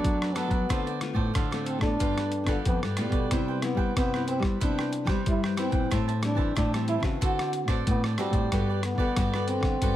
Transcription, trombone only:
0.00 0.37 D4 loud
0.35 1.35 B3 medium
1.67 1.82 C4 medium
1.83 2.61 D4 loud
2.67 2.82 B3 medium
2.98 3.65 G3 medium
3.63 3.96 B3 medium
3.97 4.27 B3 medium
4.28 4.43 C4 medium
4.63 5.08 D4 medium
5.28 5.43 E4 medium
5.59 5.95 C4 medium
6.25 6.55 D4 medium
6.58 6.72 D4 loud
6.89 7.04 E4 loud
7.23 7.68 F#4 medium
7.88 8.03 B3 medium
8.19 8.80 G3 medium
8.84 9.50 B3 loud
9.49 9.95 C4 loud

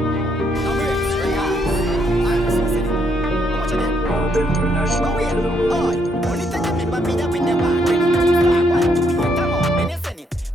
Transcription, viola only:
0.00 0.42 D#4 soft
0.40 1.25 G4 medium
1.25 1.68 G4 medium
1.66 2.89 F4 medium
2.90 4.09 D#4 medium
4.09 5.33 D4 medium
5.31 6.14 F4 medium
6.55 9.16 F4 medium
9.20 9.90 D5 medium

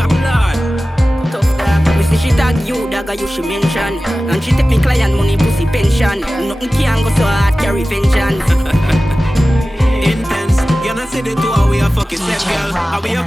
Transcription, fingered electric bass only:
0.00 0.95 F1 medium
1.67 2.27 D#2 medium
2.30 2.52 D#2 medium
4.51 5.15 C2 medium
5.20 5.80 G1 medium
5.84 6.05 C2 medium
6.72 8.44 G1 medium
8.73 9.33 G1 medium
9.37 9.58 C2 loud
11.56 12.03 A#1 medium

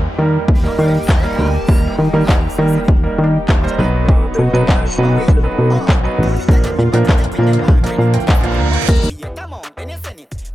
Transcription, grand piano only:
0.19 0.41 G3 medium
0.19 0.41 A#3 medium
0.19 0.41 D#4 medium
0.19 0.41 A#4 medium
0.64 0.93 G3 medium
0.64 0.93 A#3 medium
0.64 0.94 D#4 medium
0.64 0.94 A#4 medium
1.23 1.46 G3 medium
1.23 1.46 A#3 medium
1.23 1.46 D#4 medium
1.23 1.46 A#4 loud
1.68 1.91 G3 medium
1.68 1.91 A#3 medium
1.68 1.91 D#4 medium
1.68 1.91 A#4 medium
2.13 2.36 G3 medium
2.13 2.36 A#3 medium
2.13 2.36 D#4 medium
2.13 2.36 A#4 loud
2.58 2.81 G3 medium
2.58 2.81 A#3 medium
2.58 2.81 D#4 medium
2.58 2.81 A#4 medium
3.03 3.33 G3 medium
3.03 3.33 A#3 medium
3.03 3.33 D#4 medium
3.03 3.34 A#4 medium
3.63 3.78 G3 medium
3.63 3.79 A#3 medium
3.63 3.77 D#4 medium
3.63 3.79 C5 loud
3.78 4.38 F#3 medium
3.78 4.39 B3 medium
3.78 4.39 D#4 medium
3.78 4.39 B4 loud
4.53 4.76 F#3 medium
4.53 4.76 B3 medium
4.53 4.76 D#4 medium
4.53 4.76 B4 loud
4.98 5.21 F#3 medium
4.98 5.21 B3 medium
4.98 5.21 D#4 medium
4.98 5.21 B4 loud
5.43 5.73 F#3 medium
5.43 5.73 B3 medium
5.43 5.73 D#4 medium
5.43 5.74 B4 medium
6.03 6.26 F#3 medium
6.03 6.26 B3 medium
6.03 6.26 D#4 medium
6.03 6.26 B4 loud
6.48 6.71 F3 medium
6.48 6.71 A#3 medium
6.48 6.71 D4 medium
6.48 6.71 A#4 loud
6.93 7.16 F3 medium
6.93 7.16 A#3 medium
6.93 7.16 D4 medium
6.93 7.16 A#4 loud
7.38 7.61 F3 medium
7.38 7.61 A#3 medium
7.38 7.61 D4 medium
7.38 7.61 A#4 loud
7.83 8.13 F3 medium
7.83 8.13 A#3 medium
7.83 8.13 D4 medium
7.83 8.14 A#4 medium
7.99 8.13 F5 medium
8.14 8.28 G5 medium
8.29 8.57 G#5 medium
8.43 8.66 F3 medium
8.43 8.66 A#3 medium
8.43 8.66 D4 medium
8.43 8.66 F4 loud
8.59 8.87 A#5 medium
8.88 9.10 G3 medium
8.88 9.10 A#3 medium
8.88 9.10 D#4 medium
8.88 9.10 A#4 medium

